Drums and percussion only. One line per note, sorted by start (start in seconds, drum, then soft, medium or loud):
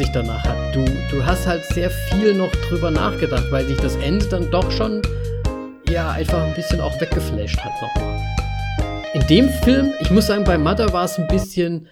0.03 kick loud
0.03 cross-stick loud
0.03 closed hi-hat medium
0.25 closed hi-hat medium
0.45 kick medium
0.45 closed hi-hat medium
0.87 kick medium
0.87 closed hi-hat loud
1.09 closed hi-hat soft
1.28 kick medium
1.28 closed hi-hat medium
1.70 kick loud
1.70 cross-stick loud
1.70 closed hi-hat medium
1.91 closed hi-hat medium
2.12 kick medium
2.12 closed hi-hat medium
2.34 closed hi-hat soft
2.54 kick loud
2.54 closed hi-hat medium
2.75 closed hi-hat medium
2.96 kick loud
2.96 cross-stick medium
2.96 closed hi-hat medium
3.18 closed hi-hat soft
3.37 kick loud
3.37 cross-stick loud
3.37 closed hi-hat medium
3.60 closed hi-hat medium
3.79 kick medium
3.79 open hi-hat medium
4.01 closed hi-hat soft
4.21 kick medium
4.21 closed hi-hat loud
4.42 closed hi-hat soft
4.62 kick medium
4.62 closed hi-hat medium
4.83 closed hi-hat soft
5.04 kick medium
5.04 cross-stick loud
5.04 closed hi-hat medium
5.24 closed hi-hat medium
5.45 kick loud
5.45 closed hi-hat medium
5.87 kick loud
5.87 crash medium
6.09 closed hi-hat medium
6.28 kick medium
6.28 closed hi-hat medium
6.71 kick loud
6.71 cross-stick loud
6.71 closed hi-hat medium
6.92 closed hi-hat medium
7.12 kick medium
7.12 closed hi-hat medium
7.54 kick medium
7.54 closed hi-hat loud
7.76 closed hi-hat medium
7.96 kick medium
7.96 closed hi-hat medium
8.18 closed hi-hat soft
8.38 kick medium
8.38 cross-stick loud
8.38 closed hi-hat medium
8.59 closed hi-hat medium
8.79 kick medium
8.79 closed hi-hat medium
9.21 kick loud
9.21 closed hi-hat medium
9.43 closed hi-hat medium
9.63 kick loud
9.63 closed hi-hat medium
9.85 closed hi-hat soft
10.05 kick loud
10.05 cross-stick loud
10.05 closed hi-hat loud
10.27 closed hi-hat medium
10.46 kick medium
10.46 closed hi-hat medium
10.88 kick loud
10.88 closed hi-hat loud
11.10 closed hi-hat soft
11.30 kick medium
11.30 closed hi-hat medium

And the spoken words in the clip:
ich danach hatte. Du, du hast halt sehr viel noch drüber nachgedacht, weil sich das Ende dann doch schon ja einfach ein bisschen auch weggeflasht hat nochmal. In dem Film, ich muss sagen, bei Mother war es ein bisschen,